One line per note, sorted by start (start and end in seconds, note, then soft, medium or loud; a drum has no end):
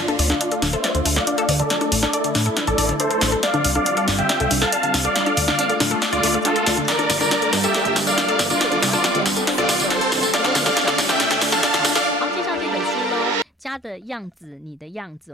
0.00 3.39 A3 medium
0.00 3.39 D4 medium
0.00 0.22 F4 medium
0.00 1.68 F4 medium
0.00 0.22 D5 loud
0.00 riser medium
0.08 0.12 A4 loud
0.08 closed hi-hat soft
0.08 high conga medium
0.19 0.33 D2 medium
0.19 0.29 D5 loud
0.19 open hi-hat loud
0.30 0.36 D3 medium
0.30 0.62 F4 medium
0.30 0.62 D5 medium
0.30 snare soft
0.30 closed hi-hat soft
0.30 high conga medium
0.41 0.45 D4 medium
0.41 closed hi-hat medium
0.52 0.58 A4 medium
0.52 closed hi-hat soft
0.62 0.76 D1 loud
0.62 0.69 D4 medium
0.62 snare soft
0.62 open hi-hat loud
0.62 high conga medium
0.73 0.77 A4 medium
0.73 1.05 C5 medium
0.73 1.05 E5 loud
0.73 closed hi-hat soft
0.84 0.94 D5 loud
0.84 snare soft
0.84 closed hi-hat medium
0.95 1.01 D2 medium
0.95 1.01 D3 medium
0.95 closed hi-hat soft
1.05 1.19 D2 loud
1.05 1.09 D4 medium
1.05 open hi-hat loud
1.16 1.23 A4 medium
1.16 1.49 D5 medium
1.16 1.49 F5 loud
1.16 snare soft
1.27 1.34 D4 medium
1.27 closed hi-hat medium
1.38 1.42 A4 loud
1.38 closed hi-hat soft
1.49 1.62 D2 medium
1.49 1.58 D5 loud
1.49 open hi-hat loud
1.59 1.66 D3 medium
1.59 1.92 A4 medium
1.59 1.92 D5 loud
1.59 closed hi-hat soft
1.70 1.74 D4 medium
1.70 3.41 E4 medium
1.70 snare medium
1.70 closed hi-hat medium
1.81 1.88 A4 medium
1.81 closed hi-hat soft
1.81 high conga medium
1.92 2.05 A1 loud
1.92 1.98 D4 medium
1.92 open hi-hat loud
2.03 2.27 A4 medium
2.03 2.07 A4 loud
2.03 2.27 D5 medium
2.03 snare soft
2.03 high conga medium
2.13 2.23 D5 loud
2.13 closed hi-hat medium
2.24 2.31 D3 medium
2.24 closed hi-hat soft
2.35 2.49 A2 loud
2.35 2.39 D4 medium
2.35 snare soft
2.35 open hi-hat loud
2.35 high conga medium
2.46 2.52 A4 medium
2.46 closed hi-hat soft
2.57 2.63 D4 medium
2.57 snare medium
2.57 closed hi-hat medium
2.67 2.74 A1 medium
2.67 2.71 A4 loud
2.67 2.92 A4 medium
2.67 2.92 D5 medium
2.67 closed hi-hat soft
2.78 2.92 A1 loud
2.78 2.88 D5 loud
2.78 open hi-hat loud
2.89 2.95 D3 medium
2.89 closed hi-hat soft
3.00 3.04 D4 medium
3.00 3.32 A4 medium
3.00 3.32 C5 medium
3.00 closed hi-hat medium
3.11 3.17 A4 medium
3.11 closed hi-hat soft
3.21 3.35 A1 medium
3.21 3.28 D4 medium
3.21 snare medium
3.21 open hi-hat loud
3.32 3.36 A4 loud
3.32 closed hi-hat soft
3.43 5.14 G3 medium
3.43 5.14 C4 medium
3.43 5.14 F4 loud
3.43 3.53 D5 loud
3.43 3.67 D5 medium
3.43 3.67 F5 loud
3.43 snare medium
3.43 closed hi-hat medium
3.54 3.60 D3 medium
3.54 closed hi-hat soft
3.54 high conga medium
3.64 3.78 C2 medium
3.64 3.68 D4 medium
3.64 open hi-hat loud
3.75 3.82 A4 medium
3.75 4.08 D5 medium
3.75 4.08 F5 loud
3.75 closed hi-hat soft
3.75 high conga medium
3.86 3.93 D4 medium
3.86 closed hi-hat medium
3.97 4.01 A4 loud
3.97 closed hi-hat soft
4.08 4.21 G1 loud
4.08 4.17 D5 loud
4.08 snare medium
4.08 open hi-hat loud
4.08 high conga medium
4.19 4.25 D3 medium
4.19 4.51 E5 medium
4.19 4.51 G5 loud
4.19 closed hi-hat soft
4.29 4.33 D4 medium
4.29 snare medium
4.29 closed hi-hat medium
4.40 4.47 C2 loud
4.40 4.47 A4 medium
4.40 closed hi-hat soft
4.51 4.64 C2 loud
4.51 4.57 D4 medium
4.51 open hi-hat loud
4.62 4.66 A4 loud
4.62 4.94 F5 medium
4.62 4.94 A5 medium
4.62 snare medium
4.62 closed hi-hat soft
4.72 4.82 D5 loud
4.72 closed hi-hat medium
4.83 4.90 D3 medium
4.83 closed hi-hat soft
4.94 5.08 C2 medium
4.94 4.98 D4 medium
4.94 snare medium
4.94 open hi-hat loud
5.05 5.11 A4 medium
5.05 5.37 D5 medium
5.05 5.37 F5 medium
5.05 closed hi-hat soft
5.15 6.86 A3 medium
5.15 6.86 D4 medium
5.15 5.22 D4 medium
5.15 6.86 F4 loud
5.15 snare medium
5.15 closed hi-hat medium
5.26 5.30 A4 loud
5.26 closed hi-hat soft
5.26 high conga medium
5.37 5.51 D2 loud
5.37 5.47 D5 loud
5.37 open hi-hat loud
5.48 5.54 D3 medium
5.48 5.72 D5 medium
5.48 5.72 F5 medium
5.48 snare medium
5.48 closed hi-hat soft
5.48 high conga medium
5.59 5.63 D4 medium
5.59 closed hi-hat medium
5.69 5.76 A4 medium
5.69 closed hi-hat soft
5.80 5.94 D1 medium
5.80 5.87 D4 medium
5.80 snare medium
5.80 open hi-hat loud
5.80 high conga medium
5.91 5.95 A4 loud
5.91 closed hi-hat soft
6.02 6.12 D5 loud
6.02 snare medium
6.02 closed hi-hat medium
6.13 6.19 D2 medium
6.13 6.19 D3 medium
6.13 6.37 F4 medium
6.13 6.37 D5 loud
6.13 closed hi-hat soft
6.23 6.37 D2 medium
6.23 6.27 D4 medium
6.23 open hi-hat loud
6.34 6.41 A4 medium
6.34 closed hi-hat soft
6.45 6.52 D4 medium
6.45 6.77 F4 medium
6.45 6.77 A4 medium
6.45 closed hi-hat medium
6.56 6.60 A4 loud
6.56 closed hi-hat soft
6.66 6.80 D2 medium
6.66 6.76 D5 loud
6.66 snare medium
6.66 open hi-hat loud
6.77 6.84 D3 medium
6.77 closed hi-hat soft
6.88 8.59 G3 medium
6.88 6.95 D4 medium
6.88 8.59 D4 medium
6.88 13.42 F4 medium
6.88 8.59 A#4 medium
6.88 7.12 A#4 medium
6.88 7.12 D5 loud
6.88 8.59 A5 medium
6.88 snare medium
6.88 closed hi-hat medium
6.88 tambourine soft
6.99 7.03 A4 loud
6.99 closed hi-hat soft
6.99 high conga medium
7.10 7.23 G1 loud
7.10 7.20 D5 loud
7.10 snare medium
7.10 open hi-hat loud
7.10 tambourine medium
7.20 7.27 D3 medium
7.20 7.53 A#4 medium
7.20 7.53 D5 loud
7.20 closed hi-hat soft
7.20 tambourine soft
7.20 high conga medium
7.31 7.35 D4 medium
7.31 snare medium
7.31 closed hi-hat medium
7.42 7.49 A4 medium
7.42 closed hi-hat soft
7.53 7.67 G2 loud
7.53 7.59 D4 medium
7.53 snare medium
7.53 open hi-hat loud
7.53 tambourine medium
7.53 high conga medium
7.64 7.96 G4 medium
7.64 7.68 A4 loud
7.64 7.96 E5 loud
7.64 closed hi-hat soft
7.64 tambourine soft
7.74 7.84 D5 loud
7.74 snare medium
7.74 closed hi-hat medium
7.74 tambourine soft
7.85 7.92 G1 medium
7.85 7.92 D3 medium
7.85 closed hi-hat soft
7.96 8.10 G1 loud
7.96 8.00 D4 medium
7.96 snare medium
7.96 open hi-hat loud
7.96 tambourine medium
8.07 8.13 A4 medium
8.07 8.39 D5 medium
8.07 8.39 F5 loud
8.07 closed hi-hat soft
8.07 tambourine soft
8.18 8.24 D4 medium
8.18 snare medium
8.18 closed hi-hat medium
8.18 tambourine soft
8.28 8.32 A4 loud
8.28 closed hi-hat soft
8.39 8.53 G1 medium
8.39 8.49 D5 loud
8.39 snare medium
8.39 open hi-hat loud
8.39 tambourine medium
8.50 8.57 D3 medium
8.50 8.82 F4 medium
8.50 8.82 D5 medium
8.50 closed hi-hat soft
8.50 tambourine soft
8.61 10.32 G3 medium
8.61 10.32 C4 medium
8.61 8.65 D4 medium
8.61 snare medium
8.61 closed hi-hat medium
8.61 tambourine soft
8.72 8.78 A4 medium
8.72 closed hi-hat soft
8.72 high conga medium
8.82 8.96 C2 loud
8.82 8.89 D4 medium
8.82 snare medium
8.82 open hi-hat loud
8.82 tambourine medium
8.93 9.18 F4 medium
8.93 8.97 A4 loud
8.93 9.18 D5 medium
8.93 closed hi-hat soft
8.93 tambourine soft
8.93 high conga medium
9.04 9.14 D5 loud
9.04 snare medium
9.04 closed hi-hat medium
9.04 tambourine soft
9.15 9.21 D3 medium
9.15 closed hi-hat soft
9.26 9.39 G1 loud
9.26 9.30 D4 medium
9.26 snare medium
9.26 open hi-hat loud
9.26 tambourine medium
9.26 high conga medium
9.36 9.43 A4 medium
9.36 closed hi-hat soft
9.36 tambourine soft
9.47 9.54 D4 medium
9.47 snare medium
9.47 closed hi-hat medium
9.47 tambourine soft
9.58 9.65 C2 medium
9.58 9.82 F4 medium
9.58 9.62 A4 loud
9.58 9.82 D5 medium
9.58 closed hi-hat soft
9.69 9.82 C2 loud
9.69 9.79 D5 loud
9.69 snare medium
9.69 open hi-hat loud
9.69 tambourine medium
9.80 9.86 D3 medium
9.80 closed hi-hat soft
9.80 tambourine soft
9.90 9.94 D4 medium
9.90 10.23 A4 medium
9.90 10.23 C5 loud
9.90 snare medium
9.90 closed hi-hat medium
10.01 10.08 A4 medium
10.01 closed hi-hat soft
10.12 10.26 C2 medium
10.12 10.19 D4 medium
10.12 snare medium
10.12 open hi-hat loud
10.12 tambourine medium
10.23 10.27 A4 loud
10.23 closed hi-hat soft
10.23 tambourine soft
10.34 12.05 A3 medium
10.34 12.04 D4 medium
10.34 10.43 D5 loud
10.34 10.58 D5 medium
10.34 10.58 F5 loud
10.34 snare medium
10.34 closed hi-hat loud
10.34 tambourine soft
10.44 10.51 D3 medium
10.44 snare medium
10.44 closed hi-hat soft
10.44 high conga medium
10.55 10.69 D2 loud
10.55 10.59 D4 medium
10.55 snare medium
10.55 open hi-hat loud
10.55 tambourine medium
10.66 10.72 A4 medium
10.66 10.98 D5 medium
10.66 10.98 F5 medium
10.66 snare medium
10.66 closed hi-hat soft
10.66 tambourine soft
10.66 high conga medium
10.77 10.83 D4 medium
10.77 snare medium
10.77 closed hi-hat loud
10.77 tambourine soft
10.88 10.91 A4 loud
10.88 snare medium
10.88 closed hi-hat soft
10.98 11.12 D1 loud
10.98 11.08 D5 loud
10.98 snare medium
10.98 open hi-hat loud
10.98 tambourine medium
10.98 high conga medium
11.09 11.16 D3 medium
11.09 11.41 E5 medium
11.09 11.41 G5 loud
11.09 snare medium
11.09 closed hi-hat soft
11.09 tambourine soft
11.20 11.24 D4 medium
11.20 snare loud
11.20 closed hi-hat loud
11.20 tambourine soft
11.31 11.37 D2 medium
11.31 11.37 A4 medium
11.31 snare medium
11.31 closed hi-hat soft
11.41 11.55 D2 loud
11.41 11.48 D4 medium
11.41 snare loud
11.41 open hi-hat loud
11.41 tambourine medium
11.52 11.56 A4 loud
11.52 11.85 F5 medium
11.52 11.85 A5 loud
11.52 snare medium
11.52 closed hi-hat soft
11.52 tambourine soft
11.63 11.73 D5 loud
11.63 snare loud
11.63 closed hi-hat loud
11.63 tambourine soft
11.74 11.80 D3 medium
11.74 snare medium
11.74 closed hi-hat soft
11.85 11.98 D2 medium
11.85 11.89 D4 medium
11.85 snare loud
11.85 open hi-hat loud
11.85 tambourine medium
11.95 12.02 A4 medium
11.95 12.06 D5 medium
11.95 12.06 F5 medium
11.95 snare medium
11.95 closed hi-hat soft
11.95 tambourine soft
12.06 13.42 G3 medium
12.06 13.42 D4 medium
12.06 13.42 A4 medium
12.06 13.42 A#4 medium
12.92 reverse cymbal medium